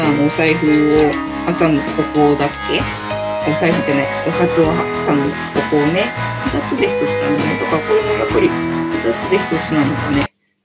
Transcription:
Already playing: G#2 D#3 A#3
0.03 B1 D#4 A#4, snare, closed hi-hat
0.33 B1 A#3, closed hi-hat
0.64 C2 D#4 G#4, closed hi-hat
0.95 C#2 C#3 D#4, kick, closed hi-hat
1.26 C#2 G#3, closed hi-hat
1.56 C#2 D#4, closed hi-hat
1.87 C#2 G#4, snare, closed hi-hat
2.18 C#2 D#4, closed hi-hat
2.49 C#2 G#4, closed hi-hat
2.79 G#1 G#2, kick, crash
3.10 G#1 D#5, closed hi-hat
3.40 G#1 G#3, closed hi-hat
3.71 G#1 B3 C#5, snare, closed hi-hat
4.01 G#1 G#3, closed hi-hat
4.32 D#1 D#3 B4, closed hi-hat
4.63 E1 E2 G#4, kick, closed hi-hat
4.93 E1, closed hi-hat
5.24 E1 G#3, closed hi-hat
5.54 E1 B3, snare, closed hi-hat
5.85 E1 G#3, closed hi-hat
6.16 A#1 E3, closed hi-hat
6.46 G#1 G#2, kick, closed hi-hat
6.77 G#1 B4, closed hi-hat
7.07 G#1 G#3, closed hi-hat
7.38 G#1 B3 A#4, snare, closed hi-hat
7.70 G#1 G#3, closed hi-hat
7.98 D#1 D#3 G#4, closed hi-hat
8.29 E1 E2 E4, kick, closed hi-hat
8.60 E1, closed hi-hat
8.91 E1 G#3, closed hi-hat
9.22 E1 B3, snare
9.38 snare
9.52 E1 G#3, high tom
9.68 mid tom
9.82 A#1 E3, mid tom
9.98 floor tom
10.13 G#1 G#2, kick, closed hi-hat, crash

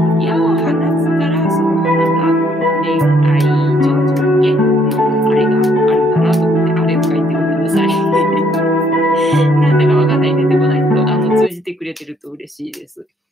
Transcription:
Already playing: E3
0.27 E4
0.66 D4
1.06 E4
1.44 G3
1.85 B4
2.22 E4
2.61 B4
3.00 D3
3.40 F#4
3.80 C#4
4.19 F#4
4.58 A3
4.98 A4
5.37 F#4
5.76 A4
6.16 E3
6.55 E4
6.95 D4
7.34 E4
7.73 G3
8.12 B4
8.54 E4
8.92 B4
9.32 D3
9.71 F#4
10.10 C#4
10.50 F#4
10.90 A3
11.30 A4

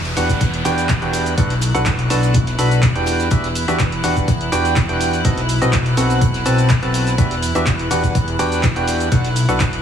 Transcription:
Already playing: E2 E4 F#6, downlifter
0.05 closed hi-hat
0.17 E2 D4 F#4 G4 B4 F#5, closed hi-hat, open hi-hat, cabasa
0.29 kick, closed hi-hat, cabasa
0.41 kick, closed hi-hat, cabasa
0.54 closed hi-hat
0.65 E2 D4 F#4 G4 B4 G5, closed hi-hat, open hi-hat, cabasa
0.78 snare, closed hi-hat, cabasa
0.89 kick, snare, clap, closed hi-hat, cabasa
1.02 E2 D4 F#4 G4 B4 G5, closed hi-hat
1.13 closed hi-hat, open hi-hat, cabasa
1.26 closed hi-hat, cabasa
1.38 B1 D4 F#4 A4 B4 F#5, kick, closed hi-hat, cabasa
1.50 snare, closed hi-hat
1.61 closed hi-hat, open hi-hat, cabasa
1.75 B1 D4 F#4 A4 B4 F#5, closed hi-hat, cabasa
1.86 kick, snare, clap, closed hi-hat, cabasa
1.99 closed hi-hat
2.10 B1 D4 F#4 A4 B4 A5, closed hi-hat, open hi-hat, cabasa
2.23 closed hi-hat, cabasa
2.34 kick, closed hi-hat, cabasa
2.46 snare, closed hi-hat
2.59 B1 D4 F#4 A4 B4 B5, closed hi-hat, open hi-hat, cabasa
2.71 closed hi-hat, cabasa
2.82 kick, snare, clap, closed hi-hat, cabasa
2.96 E2 D4 F#4 G4 B4 G5, closed hi-hat
3.06 closed hi-hat, open hi-hat, cabasa
3.20 snare, closed hi-hat, cabasa
3.31 E2 D4 F#4 G4 B4 E5, kick, closed hi-hat, cabasa
3.44 snare, closed hi-hat
3.55 closed hi-hat, open hi-hat, cabasa
3.68 E2 D4 F#4 G4 B4 E5, closed hi-hat, cabasa
3.79 kick, snare, clap, closed hi-hat, cabasa
3.92 closed hi-hat
4.03 E2 D4 F#4 G4 B4 F#5, closed hi-hat, open hi-hat, cabasa
4.16 kick, closed hi-hat, cabasa
4.28 kick, closed hi-hat, cabasa
4.41 closed hi-hat
4.52 E2 D4 F#4 G4 B4 G5, closed hi-hat, open hi-hat, cabasa
4.65 snare, closed hi-hat, cabasa
4.76 kick, snare, clap, closed hi-hat, cabasa
4.89 E2 D4 F#4 G4 B4 G5, closed hi-hat
5.01 closed hi-hat, open hi-hat, cabasa
5.13 closed hi-hat, cabasa
5.25 B1 C4 F#4 A4 B4 D#5, kick, closed hi-hat, cabasa
5.37 snare, closed hi-hat
5.49 closed hi-hat, open hi-hat, cabasa
5.62 B1 C4 F#4 A4 B4 D#5, closed hi-hat, cabasa
5.73 kick, snare, clap, closed hi-hat, cabasa
5.86 closed hi-hat
5.97 B1 C4 F#4 A4 B4 F#5, closed hi-hat, open hi-hat, cabasa
6.10 closed hi-hat, cabasa
6.21 kick, closed hi-hat, cabasa
6.34 snare, closed hi-hat
6.46 B1 C4 F#4 A4 B4 A5, closed hi-hat, open hi-hat, cabasa
6.58 closed hi-hat, cabasa
6.69 kick, snare, clap, closed hi-hat, cabasa
6.83 B1 C4 F#4 A4 B4 A5, closed hi-hat
6.94 closed hi-hat, open hi-hat, cabasa
7.07 snare, closed hi-hat, cabasa
7.18 E2 D4 F#4 G4 B4 E5, kick, closed hi-hat, cabasa
7.31 snare, closed hi-hat
7.42 closed hi-hat, open hi-hat, cabasa
7.55 E2 D4 F#4 G4 B4 E5, closed hi-hat, cabasa
7.66 kick, snare, clap, closed hi-hat, cabasa
7.79 closed hi-hat
7.91 E2 D4 F#4 G4 B4 F#5, closed hi-hat, open hi-hat, cabasa
8.04 kick, closed hi-hat, cabasa
8.15 kick, closed hi-hat, cabasa
8.28 closed hi-hat
8.39 E2 D4 F#4 G4 B4 G5, closed hi-hat, open hi-hat, cabasa
8.52 snare, closed hi-hat, cabasa
8.63 kick, snare, clap, closed hi-hat, cabasa
8.76 E2 D4 F#4 G4 B4 G5, closed hi-hat
8.88 closed hi-hat, open hi-hat, cabasa
9.00 closed hi-hat, cabasa
9.12 B1 D4 F#4 A4 B4 F#5, kick, closed hi-hat, cabasa
9.25 snare, closed hi-hat
9.36 closed hi-hat, open hi-hat, cabasa
9.49 B1 D4 F#4 A4 B4 F#5, closed hi-hat, cabasa
9.60 kick, snare, clap, closed hi-hat, cabasa
9.73 closed hi-hat

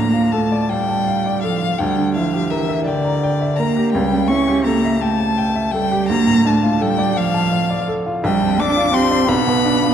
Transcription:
Already playing: D2 A2 A#3 D4 A#5
0.13 F4
0.31 A3 A4 A5
0.52 D5
0.69 G3 F5 G5
0.89 A5
1.08 F5
1.26 D5
1.42 F3 A4 F5
1.62 F4
1.78 D2 G3 G5
1.98 D3
2.14 F3 E4 F5
2.33 G4
2.50 E3 A#4 E5
2.69 E5
2.84 D3 D5 G5
3.05 A#5
3.23 G5
3.41 E5
3.56 A#3 A#4 A#5
3.76 G4
3.92 C#2 G3 G5
4.13 C#3
4.27 C#4 E4 C#6
4.48 G4
4.64 A#3 A4 A#5
4.85 E5
5.00 A3 G5 A5
5.20 A5
5.38 G5
5.55 E5
5.71 G3 A4 G5
5.91 G4
6.08 D2 A#3 A#5
6.27 A2
6.45 A3 D4 A5
6.63 F4
6.81 G3 A4 G5
6.98 D5
7.16 F3 F5
7.34 A5
7.53 F5
7.70 D5
7.88 A4
8.06 F4
8.23 A#1 G3 G5
8.41 F2
8.59 D4 D6
8.77 F4
8.93 C4 G4 C6
9.11 D5
9.28 B1 B3 B5
9.47 B2
9.65 D4
9.83 F4

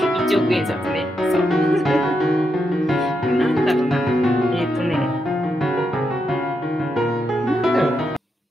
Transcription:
Already playing: C#3
0.02 E4
0.18 B2 D#4
0.35 A#2
0.52 G#2
0.68 F#2
0.84 F#2 C#4
1.18 F#3 D#4
1.34 F3 F4
1.50 D#3 F#4
1.85 C#3 G#4
2.03 F#4
2.20 D#3
2.54 F3
2.71 D#3
2.89 C#3 F4
3.23 B2
3.40 D#3
3.56 B2 G#4
3.91 C#3
4.07 B2
4.23 A#2 F#4
4.42 F4
4.59 D#4
4.76 C#4
4.93 C3 D#4
5.26 F3 F4
5.43 D#3
5.61 C#3 F#4
5.77 A#4
5.93 C3 G#4
6.10 F#4
6.28 C#3 F4
6.62 D#3
6.79 C#3
6.96 A#2 A#4
7.29 G#4
7.47 F#4
7.64 B2 E4
7.81 C#3
7.99 D#3 D#4

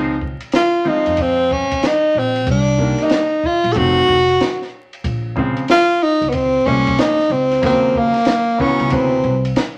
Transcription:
Already playing: C#2 F3 G#3 C4 D#4
0.21 kick
0.40 ride
0.52 F4, snare, hi-hat pedal, ride
0.85 F3 G#3 C4 D#4 F4
1.06 F2, ride
1.17 kick, ride
1.22 C4
1.51 C#4, kick
1.71 kick, ride
1.83 snare, hi-hat pedal, ride
1.87 D#4
2.15 A#1
2.19 C4
2.36 ride
2.47 C2, kick, ride
2.51 D4
2.78 D#3 G3 A#3 D4, kick
2.98 snare, ride
3.04 D#4
3.10 snare, hi-hat pedal, ride
3.43 F4, kick
3.64 A#1, ride
3.72 F1 D#3 F#3 A3 A4, kick, ride
3.77 C4 F#4
4.08 F1, kick
4.29 ride
4.40 snare, hi-hat pedal, ride
4.62 snare
4.93 ride
5.04 A#1, kick, ride
5.36 C#3 F3 G#3 C4, kick
5.57 ride
5.68 F4, snare, hi-hat pedal, ride
6.03 D#4
6.21 C#2, ride
6.29 B3, ride
6.34 C4, kick
6.66 C2 A#2 F3 G#3 C#4, kick
6.87 kick, ride
6.98 D#4, snare, hi-hat pedal, ride
7.19 snare
7.30 C#2 C4
7.51 snare, ride
7.62 D#2 C#3 F3 F#3 A#3 C4, kick, ride
7.95 A#3, kick
8.14 snare, ride
8.25 snare, hi-hat pedal, ride
8.58 C#3 E3 F3 B3 C#4, kick
8.66 F#3
8.80 C#2, ride
8.90 D2 C3 E3 F#3 C4 B4, kick, ride
9.24 C2
9.45 ride
9.56 snare, hi-hat pedal, ride

